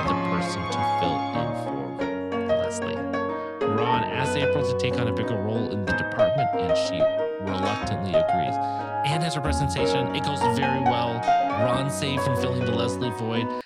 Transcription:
<<
  \new Staff \with { instrumentName = "Resonator guitar played with a steel bar" } { \time 3/4 \key fis \major \tempo 4 = 92 cis''4 r2 | ais'8 cis''16 dis''8 cis''8 cis''8. gis'16 ais'16~ | ais'8 b'16 b'4. r8. | bis'8 dis''16 eis''8 dis''8 dis''8. ais'16 cis''16~ |
cis''8 dis''16 eis''4. r8. | r4 \tuplet 3/2 { ais''8 gis''8 fis''8~ fis''8 eis''8 dis''8~ } | \tuplet 3/2 { dis''4 cis''8~ cis''8 b'8. r16 } r4 | }
  \new Staff \with { instrumentName = "String section" } { \time 3/4 \key fis \major << { <eis'' cis'''>2. | r2. | r2. | r2. |
r2. | <dis' ais'>2. | b2. | } \\ { gis'2. | r2. | r2. | r2. |
r2. | fis2.~ | fis2. | } >> }
  \new Staff \with { instrumentName = "Felt piano" } { \time 3/4 \key fis \major cis'4 b8 cis'8 dis'8 cis'8 | cis'4 ais8 cis'8 dis'8 cis'8 | dis'4 b8 cis'8 dis'8 b8 | dis'4 bis8 cis'8 dis'8 bis8 |
eis'4 cis'8 dis'8 eis'8 cis'8 | cis'4 ais8 cis'8 dis'8 cis'8 | dis'4 b8 cis'8 dis'8 b8 | }
  \new Staff \with { instrumentName = "Steel-string acoustic guitar" } { \time 3/4 \key fis \major << { r4 cis'8 eis'4. | r8 ais8 ais'8 ais8 dis'8 ais8 | r8 b8 fis'8 b8 dis'8 b8 | r8 dis'8 ais'8 dis'8 ais'8 cis'16 dis'16 |
r8 cis'8 gis'8 cis'8 eis'8 cis'8 | <fis cis' dis' ais'>8 cis'8 ais'8 cis'8 cis'16 dis'16 cis'8 | r8 b8 fis'8 b8 dis'8 b8 | } \\ { gis,8 eis4. ais,8 gis,8 | fis,2. | fis,2. | gis,2. |
gis,2. | fis,2. | fis,2. | } >> }
  \new Staff \with { instrumentName = "Cello" } { \clef bass \time 3/4 \key fis \major eis4 r2 | r2. | r2. | r2. |
r2. | r2. | r2. | }
  \new Staff \with { instrumentName = "Upright bass" } { \clef bass \time 3/4 \key fis \major gis,2 r4 | fis,2 r4 | fis,2 r4 | gis,2 r4 |
gis,2 r8 dis,16 eis,16 | fis,2 r4 | fis,2 r4 | }
>>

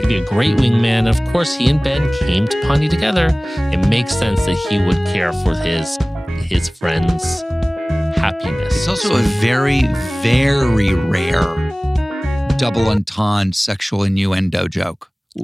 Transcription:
<<
  \new Staff \with { instrumentName = "Alto saxophone" } { \time 4/4 \key gis \minor \tempo 4 = 111 b'8 gis'4 fis'8 dis'8 cis'4 b'8~ | b'8 gis'4 fis'8 dis'8 cis'4 ais'8~ | ais'8 gis'4 fis'8 dis'8 cis'4 r8 | r8 gis'16 fis'8. e'2 b'8~ |
b'8 gis'4 fis'8 dis'8 cis'4 b'8~ | b'8 gis'4 fis'8 dis'8 cis'4 ais'8 | }
  \new Staff \with { instrumentName = "Clean electric guitar" } { \time 4/4 \key gis \minor <dis' fis' b'>16 r16 <dis' fis' b'>16 <dis' fis' b'>16 r16 <dis' fis' b'>16 r8. <dis' fis' b'>16 <dis' fis' cis''>16 r8 <dis' fis' cis''>16 <dis' fis' cis''>16 r16 | <cis' fis' b'>16 r16 <cis' fis' b'>16 <cis' fis' b'>16 r16 <cis' fis' b'>16 r8. <cis' fis' b'>16 <cis' fis' cis''>16 r8 <cis' fis' cis''>16 <e' ais' e''>16 r16 | <e' ais' dis''>16 r16 <e' ais' dis''>16 <e' ais' dis''>16 r16 <e' ais' dis''>16 r8. <e' ais' dis''>16 <e' ais' e''>16 r8 <e' ais' e''>16 <dis' gis' cis''>16 r16 | <dis' gis' b'>16 r16 <dis' gis' b'>16 <dis' gis' b'>16 r16 <dis' gis' b'>16 r8. <dis' gis' b'>16 <dis' gis' cis''>16 r8. <dis' gis' cis''>16 <dis' gis' b'>16 |
<dis' fis' b'>16 r16 <dis' fis' b'>16 <dis' fis' b'>16 r16 <dis' fis' b'>16 r8. <dis' fis' b'>16 <dis' fis' cis''>16 r8 <dis' fis' cis''>16 <dis' fis' cis''>16 r16 | <cis' fis' b'>16 r16 <cis' fis' b'>16 <cis' fis' b'>16 r16 <cis' fis' b'>16 r8. <cis' fis' b'>16 <cis' fis' cis''>16 r8 <cis' fis' cis''>16 <e' ais' e''>16 r16 | }
  \new Staff \with { instrumentName = "Fingered electric bass" } { \clef bass \time 4/4 \key gis \minor gis,,8 r16 gis,16 gis,8 r16 gis,,16 b,,8 r8 b,,8 bis,,8 | cis,16 r8 b,,16 r16 dis,16 r16 cis,8 r16 cis,8 cis16 r16 fis,,16 eis,,16 | fis,,8 r16 fis,16 fis,8 r16 fis,,16 gis,,8 r8 gis,,8 e,,8 | e,,16 r8 fis,,16 r16 e,,16 r16 e,,8 r16 dis,8 e,16 r16 e,,16 g,,16 |
gis,,8 r16 gis,16 gis,8 r16 gis,,16 b,,8 r8 b,,8 bis,,8 | cis,16 r8 b,,16 r16 dis,16 r16 cis,8 r16 cis,8 cis16 r16 fis,,16 eis,,16 | }
  \new DrumStaff \with { instrumentName = "Drums" } \drummode { \time 4/4 <cymc bd>8 hho16 hh16 <hc hh bd sn>8 hho16 hh16 <hh bd>8 hho16 hh16 <hc hh bd sn>8 hho16 hh16 | <hh bd>8 hho16 hh16 <hc hh bd sn>8 hho16 hh16 <hh bd>8 hho16 hh16 <hc hh bd sn>8 hho16 hh16 | <hh bd>8 hho16 hh16 <hc hh bd sn>8 hho16 hh16 <hh bd>8 hho16 hh16 <hc hh bd sn>8 hho16 hh16 | <hh bd>8 hho16 hh16 <hc hh bd sn>8 hho16 hh16 <hh bd>8 hho16 hh16 <hc hh bd sn>8 hho16 hh16 |
<hh bd>8 hho16 hh16 <hc hh bd sn>8 hho16 hh16 <hh bd>8 hho16 hh16 <hc hh bd sn>8 hho16 hh16 | <hh bd>8 hho16 hh16 <hc hh bd sn>8 hho16 hh16 <hh bd>8 hho16 hh16 <hc hh bd sn>8 hho16 hh16 | }
>>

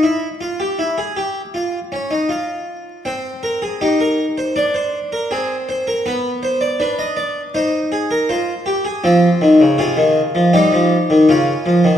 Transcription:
<<
  \new Staff \with { instrumentName = "Harpsichord" } { \time 4/4 \key c \phrygian \tempo 4 = 80 << { e'8 f'16 g'16 e'16 aes'16 g'8 f'8 des'16 ees'16 f'4 | c''8 bes'16 aes'16 g'16 bes'8 c''16 d''16 c''8 bes'16 aes'8 c''16 bes'16 | b'8 c''16 d''16 b'16 ees''16 d''8 c''8 aes'16 bes'16 c''4 | f'4 aes'4 g'4 f'4 | } \\ { r1 | c'4 ees'4 d'4 c'4 | b4 d'4 ees'4 f'8 g'16 aes'16 | c'4 f'4 ees'4 des'4 | } >> }
  \new Staff \with { instrumentName = "Harpsichord" } { \clef bass \time 4/4 \key c \phrygian r1 | r1 | r1 | f8 ees16 des16 c16 ees8 f16 g16 f8 ees16 des8 f16 ees16 | }
>>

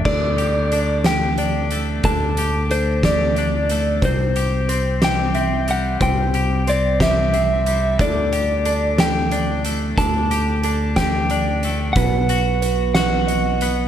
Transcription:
<<
  \new Staff \with { instrumentName = "Electric slide guitar" } { \time 6/8 \key d \mixolydian \tempo 4. = 61 d''4. g''4 r8 | a''4 c''8 d''4. | c''4. g''4 fis''8 | g''4 d''8 e''4. |
d''4. g''4 r8 | a''4. g''4. | fis''4. fis''4. | }
  \new Staff \with { instrumentName = "Clean electric guitar" } { \time 6/8 \key d \mixolydian a'4 a'4 d''4 | a'4 a'4 d''4 | c''4 c''4 e''4 | c''4 c''4 e''4 |
a'4 a'4 d''4 | a'4 a'4 d''4 | b'4 b'4 dis''4 | }
  \new Staff \with { instrumentName = "Clean electric guitar" } { \time 6/8 \key d \mixolydian d8 g'8 d'8 g'8 d'8 a8 | d8 g'8 d'8 g'8 d'8 a8 | c8 g'8 c'8 g'8 c'8 g8 | c8 g'8 c'8 g'8 c'8 g8 |
d8 g'8 d'8 g'8 d'8 a8 | d8 g'8 d'8 g'8 d'8 a8 | b,8 fis'4 fis'4 b8 | }
  \new Staff \with { instrumentName = "Fingered electric bass" } { \clef bass \time 6/8 \key d \mixolydian d,2. | d,2. | c,2. | c,2. |
d,2. | d,2. | b,,2. | }
  \new DrumStaff \with { instrumentName = "Drums" } \drummode { \time 6/8 <cymc bd>8 hh8 hh8 <hh sn>8 hh8 hh8 | <hh bd>8 hh8 hh8 <hh bd sn>8 hh8 hh8 | <hh bd>8 hh8 hh8 <hh sn>8 hh8 hh8 | <hh bd>8 hh8 hh8 <hh bd sn>8 hh8 hh8 |
<hh bd>8 hh8 hh8 <hh sn>8 hh8 hh8 | <hh bd>8 hh8 hh8 <hh bd sn>8 hh8 hh8 | <hh bd>8 hh8 hh8 <hh sn>8 hh8 hh8 | }
>>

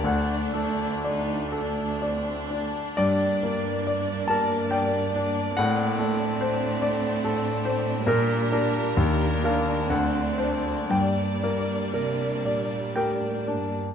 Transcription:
<<
  \new Staff \with { instrumentName = "Grand piano" } { \time 3/4 \key g \minor \tempo 4 = 64 << { fis''2 r4 | d''4. a''8 g''4 | fis''4. r4. | bes'4. f''8 fis''4 |
g''2 <g' g''>4 | } \\ { d,8 a8 d''8 a'8 d''8 d'8 | g,8 bes8 d''8 bes'8 d''8 d'8 | a,8 a8 c''8 d''8 a'8 c''8 | bes,8 <d' bes'>8 ees,8 <d' bes'>8 d,8 <d' c''>8 |
g,8 bes8 bes'8 d''8 bes'8 d'8 | } >> }
  \new Staff \with { instrumentName = "Violin section" } { \time 3/4 \key g \minor << { d''4 ees'8 d'8 c'8 d'8 | d''2.~ | d''2. | bes'2 d''4~ |
d''2. | } \\ { d'4 r2 | r2. | d'2.~ | d'2. |
d'2. | } >> }
  \new Staff \with { instrumentName = "Viola section" } { \time 3/4 \key g \minor << { d'2.~ | d'2. | c'2. | bes2 c'4 |
bes2. | } \\ { a2. | bes2.~ | bes4 a2 | g2 a4 |
g2. | } >> }
  \new Staff \with { instrumentName = "Cello section" } { \clef bass \time 3/4 \key g \minor d,2. | g,2. | a,2. | bes,4 ees,4 d,4 |
g,4 c8 bes,8 a,8 g,8 | }
>>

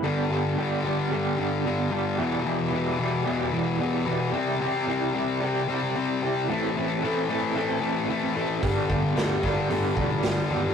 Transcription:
<<
  \new Staff \with { instrumentName = "Clean electric guitar" } { \time 4/4 \key g \major \tempo 4 = 112 <g, d g b d' g'>8 <g b d' g'>8 <g b d' g'>8 <g b d' g'>8 <g, d g b d' g'>8 <g b d' g'>4 <g b d' g'>8 | <e, b, e g e' g'>8 <e g e' g'>8 <e g e' g'>8 <e g e' g'>8 <e, b, e g e' g'>8 <e g e' g'>4 <e g e' g'>8 | <c e g e' g'>8 <g e' g'>8 <e g e' g'>8 <g e' g'>8 <c e g e' g'>8 <g e' g'>4 <g e' g'>8 | <a, e c' e' a'>8 <c' e' a'>8 <e c' e' a'>8 <c' e' a'>8 <a, e c' e' a'>8 <c' e' a'>4 <c' e' a'>8 |
<g, d g b d' g'>8 <g b d' g'>8 <g b d' g'>8 <g b d' g'>8 <g, d g b d' g'>8 <g b d' g'>4 <g b d' g'>8 | }
  \new Staff \with { instrumentName = "Distorted electric guitar" } { \clef bass \time 4/4 \key g \major <g, d g>8 <g, d g>8 <g, d g>8 <g, d g>8 <g, d g>8 <g, d g>8 <g, d g>8 <g, d g>8 | <e, b, e>8 <e, b, e>8 <e, b, e>8 <e, b, e>8 <e, b, e>8 <e, b, e>8 <e, b, e>8 <e, b, e>8 | <c g c'>8 <c g c'>8 <c g c'>8 <c g c'>8 <c g c'>8 <c g c'>8 <c g c'>8 <c g c'>8 | <a, e a>8 <a, e a>8 <a, e a>8 <a, e a>8 <a, e a>8 <a, e a>8 <a, e a>8 <a, e a>8 |
<g, d g>8 <g, d g>8 <g, d g>8 <g, d g>8 <g, d g>8 <g, d g>8 <g, d g>8 <g, d g>8 | }
  \new Staff \with { instrumentName = "Picked electric bass" } { \clef bass \time 4/4 \key g \major r1 | r1 | r1 | r1 |
g,,8 g,,8 d,8 g,,8 g,8 e,,8 g,,8 ees,8 | }
  \new DrumStaff \with { instrumentName = "Drums" } \drummode { \time 4/4 r4 r4 r4 r4 | r4 r4 r4 r4 | r4 r4 r4 r4 | r4 r4 r4 r4 |
<hho bd>8 bd8 <hho sn>8 <bd sn>8 hho8 bd8 <hho sn>4 | }
>>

